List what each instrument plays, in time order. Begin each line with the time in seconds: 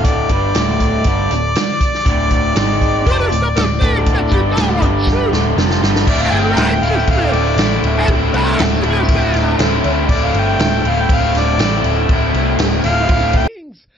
Already playing: picked electric bass D1, overdriven electric guitar D2 A2 D3
0.05 harmonica D5, kick, closed hi-hat
0.29 picked electric bass G1, overdriven electric guitar G2 D3 G3, kick, closed hi-hat
0.55 picked electric bass D1, overdriven electric guitar D2 A2 D3, snare, closed hi-hat
0.80 kick, closed hi-hat
1.04 picked electric bass G1, overdriven electric guitar G2 D3 G3, kick, closed hi-hat
1.31 picked electric bass D1, overdriven electric guitar D2 A2, closed hi-hat
1.55 snare, closed hi-hat
1.81 kick, closed hi-hat
1.94 snare
2.06 picked electric bass D1, overdriven electric guitar D2 A2 D3, kick, closed hi-hat
2.31 kick, closed hi-hat
2.55 picked electric bass G#1, overdriven electric guitar G#2 D#3 G#3, snare, closed hi-hat
2.81 kick, closed hi-hat
3.05 picked electric bass F1, overdriven electric guitar F2 C3 F3, kick, closed hi-hat
3.31 picked electric bass D1, overdriven electric guitar D2 A2, closed hi-hat
3.56 picked electric bass D1, overdriven electric guitar D2 A2, snare, closed hi-hat
3.81 picked electric bass D1, overdriven electric guitar D2 A2 D3, kick, closed hi-hat
4.06 kick, closed hi-hat
4.31 picked electric bass G1, overdriven electric guitar G2 D3 G3, kick, closed hi-hat
4.57 picked electric bass D1, overdriven electric guitar D2 A2 D3, snare, closed hi-hat
4.82 picked electric bass G1, overdriven electric guitar G2 D3 G3, kick, closed hi-hat
5.07 kick, snare
5.31 picked electric bass D1, overdriven electric guitar D2 A2 D3, snare
5.56 picked electric bass F1, overdriven electric guitar F2 C3 F3, snare
5.71 snare
5.81 picked electric bass G1, overdriven electric guitar G2 D3 G3, snare
5.96 snare
6.06 picked electric bass D1, overdriven electric guitar D2 A2 D3 A3 C4 E4, harmonica D5, kick, crash
6.21 harmonica F5
6.32 picked electric bass G1, harmonica G5, crash
6.57 picked electric bass D1, snare, crash
6.81 picked electric bass D1, overdriven electric guitar D2 A2 D3 A3 C4 E4, harmonica F5, crash
6.96 harmonica G5
7.07 picked electric bass D1, harmonica F5, kick, crash
7.32 picked electric bass D1, harmonica D5, crash
7.56 picked electric bass A1, overdriven electric guitar D2 A2 D3 A3 C4 E4, snare, crash
7.83 picked electric bass D1, crash
8.08 picked electric bass D1, overdriven electric guitar D2 A2 D3 A3 C4 E4, kick, crash
8.33 picked electric bass C2, crash
8.59 picked electric bass D1, snare, crash
8.82 picked electric bass D1, overdriven electric guitar D2 A2 D3 A3 C4 E4, crash
9.09 picked electric bass D1, kick, crash
9.33 picked electric bass D1, snare, crash
9.59 picked electric bass D1, overdriven electric guitar D2 A2 D3 A3 C4 E4, snare, crash
9.84 picked electric bass D2, crash
10.09 picked electric bass D1, overdriven electric guitar D2 A2 D3 A3 C4 E4, harmonica D5, kick, crash
10.24 harmonica F5
10.34 picked electric bass G1, crash
10.40 harmonica G5
10.59 picked electric bass D1, snare, crash
10.84 picked electric bass D1, overdriven electric guitar D2 A2 D3 A3 C4 E4, crash
10.89 harmonica F5
11.01 harmonica G5
11.09 picked electric bass D1, kick, crash
11.14 harmonica F5
11.34 picked electric bass D1, snare, crash
11.39 harmonica D5
11.58 picked electric bass A1, overdriven electric guitar D2 A2 D3 A3 C4, snare, crash
11.63 overdriven electric guitar E4
11.84 picked electric bass D1, crash
12.09 picked electric bass D1, overdriven electric guitar D2 A2 D3 A3 C4 E4, kick, crash
12.34 picked electric bass C2, crash
12.58 picked electric bass D1, snare, crash
12.84 picked electric bass D1, overdriven electric guitar D2 A2 D3 A3 C4 E4, harmonica F5, crash
13.09 picked electric bass D1, kick, crash
13.33 picked electric bass D1, harmonica G5, kick, crash